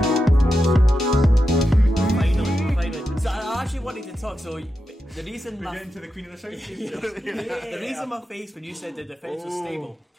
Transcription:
Already playing: E3 B3 D#4 F#4
0.02 E3 B3 D#4 F#4, open hi-hat
0.16 closed hi-hat
0.27 E2 B3 C#4 F#4 G#4, kick
0.40 E2, closed hi-hat
0.51 open hi-hat
0.64 B3 C#4 F#4 G#4, closed hi-hat
0.76 kick
0.89 closed hi-hat
0.99 B3 C#4 E4 G#4, open hi-hat
1.13 C#2, closed hi-hat
1.24 A2, kick
1.37 closed hi-hat
1.48 E2 B3 C#4 E4 G#4, open hi-hat
1.61 A1, closed hi-hat
1.72 kick
1.85 A3 C#4 E4 G#4
1.96 F#2, open hi-hat
2.09 F#2, closed hi-hat
2.20 F#2 A3 C#4 E4 G#4, kick
2.34 F#2, closed hi-hat
2.45 open hi-hat
2.57 A3 C#4 E4 G#4, closed hi-hat
2.69 kick
2.82 closed hi-hat
2.92 B3 D#4 E4 F#4, open hi-hat
3.06 C#2, closed hi-hat
3.17 kick
3.30 closed hi-hat
3.41 B3 D#4 E4 F#4, open hi-hat
3.54 F#2, closed hi-hat
3.66 kick
3.78 G#2 B3 D#4 E4 F#4
3.90 open hi-hat
4.03 closed hi-hat
4.13 E2 B3 C#4 F#4 G#4, kick
4.27 E2, closed hi-hat
4.38 open hi-hat
4.51 B3 C#4 F#4 G#4, closed hi-hat
4.62 kick
4.76 closed hi-hat
4.86 B3 C#4 E4 G#4, open hi-hat
5.00 C#2, closed hi-hat
5.11 A2, kick
5.24 closed hi-hat
5.34 E2 B3 C#4 E4 G#4, open hi-hat
5.48 A1, closed hi-hat
5.59 kick
5.72 A3 C#4 E4 G#4
5.83 F#2, open hi-hat
5.96 F#2, closed hi-hat
6.07 A3 C#4 E4 G#4, kick
6.20 F#2, closed hi-hat
6.32 open hi-hat
6.45 A3 C#4 E4 G#4, closed hi-hat
6.56 kick
6.69 closed hi-hat
6.80 B3 D#4 E4 F#4, open hi-hat
6.93 C#2, kick, closed hi-hat
7.04 kick
7.18 G#2, closed hi-hat
7.28 B3 D#4 E4 F#4, open hi-hat
7.42 B1, closed hi-hat
7.53 kick
7.65 B3 D#4 E4 F#4
7.77 C#3, open hi-hat
7.90 closed hi-hat

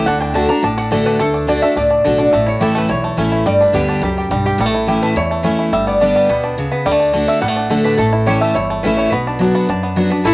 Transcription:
Already playing: A3
0.06 D2 D3 D4 F#5
0.20 D4 G5
0.34 D3 A3 D4 F#4 A5
0.49 D4 F#4 A#5
0.63 A1 A2 D4 A5
0.78 D4 F#5
0.91 D3 A3 D4 F#4
1.06 D4 B4
1.19 D2 D3 A3 A4
1.34 D4
1.47 D3 A3 D4 F#4 D5
1.62 A3 D4 F#4 E5
1.76 C#2 A2 D4 D5
1.90 D4
2.04 B1 D3 A3 D4 F#4
2.18 D4 F#4 D5
2.32 A1 A2 A3 E5
2.46 E4 C#5
2.60 C#2 E3 A3 C#4 E4 G4 A4
2.75 A3 B4
2.88 B1 E2 E4 C#5
3.04 A3
3.17 A1 E3 A3 C#4 E4
3.32 E4
3.46 G1 G2 G3 D5
3.61 D4 B4
3.73 D2 D3 G3 B3 G4 B4
3.89 D4
4.02 C#2 F#2 G3 G4
4.18 G4
4.30 B1 G2 G3
4.45 G4
4.58 A1 A2 G3 A4
4.66 A3
4.74 E4
4.87 E3 A3 C#4 E4 G4
5.02 A3 B4
5.16 E2 E4 C#5
5.31 A3
5.43 E3 A3 C#4 E4
5.59 E4
5.73 G1 G2 G3 E5
5.87 B3 D5
6.00 D3 G3 B3 D4 G4 D5
6.16 G3
6.29 D2 B2 B3 B4
6.44 D4
6.58 C#3
6.72 B3 B4
6.85 D2 D3 G3 D5
6.91 A3
7.00 D4
7.13 D3 A3 D4 F#4
7.28 D4 E5
7.41 A1 A2 G3 F#5
7.48 A3
7.56 D4
7.70 D3 A3 D4 F#4
7.84 D4 B4
7.98 A1 A2 A3 A4
8.13 E4
8.26 E3 A3 C#4 E4 G4 C#5
8.41 A3 E5
8.54 G1 E2 E4 C#5
8.70 A3
8.83 A1 E3 A3 C#4 E4 B4
8.97 E4 C#5
9.10 B1 B2 B3 B4
9.27 D4
9.39 F#3 B3 D4 F#4
9.55 B3
9.69 F#2 D4
9.83 B3
9.96 F#3 B3 D4 F#4
10.10 D4 F#4 B4
10.25 A1 A2 A3 E4 A4

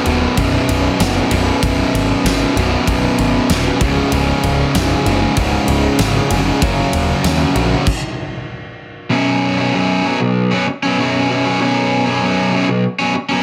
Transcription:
0.05 D#1 B1 F#2 B2, ride
0.37 B0 B1 F#2 B2, kick, ride
0.68 B0, ride
0.99 F#1 B1 F#2 B2, snare, ride
1.31 B0 B1 F#2 B2, ride
1.63 B0 B1 F#2 B2, kick, ride
1.94 G#1, ride
2.24 G#1 B1 F#2 B2, snare, ride
2.55 B0 B1 F#2 B2, ride
2.87 B0 B1 F#2 B2, kick, ride
3.18 G#1, ride
3.49 D#1 B1 F#2 B2, snare, ride
3.81 C#1 C#2 G#2 C#3, kick, ride
4.12 C#1 C#2 G#2 C#3, ride
4.43 C#1, ride
4.74 B0 C#2 G#2 C#3, snare, ride
5.05 F#1 C#2 G#2 C#3, ride
5.37 C#1 C#2 G#2 C#3, kick, ride
5.67 C#1, ride
5.98 G#1 C#2 G#2 C#3, snare, ride
6.30 F1 C#2 G#2 C#3, ride
6.61 F#1 F#2 C#3 F#3, kick, ride
6.93 D#1, ride
7.23 D#2 F#2 C#3 F#3, snare, ride
7.55 A#1 F#2 C#3 F#3, ride
7.87 kick, crash
9.10 B1 F#2 B2 F#3 C#4
9.57 B2 F#3 C#4
9.73 B1 F#2 B2 F#3 C#4
10.03 F#2 B2 F#3 C#4
10.20 muted overdriven electric guitar stroke
10.51 B2 F#3 C#4
10.67 muted overdriven electric guitar stroke
10.83 B2 F#3 C#4
10.98 B1 F#2 B2 F#3 C#4
11.29 F#2 B2 F#3 C#4
11.44 B2 F#3 C#4
11.59 B1 F#2 B2 F#3 C#4
12.06 B2 F#3 C#4
12.22 B1 F#2 B2 F#3 C#4
12.52 F#2 B2 F#3 C#4
12.68 muted overdriven electric guitar stroke
12.99 B2 F#3 C#4
13.15 muted overdriven electric guitar stroke
13.29 B2 F#3 C#4

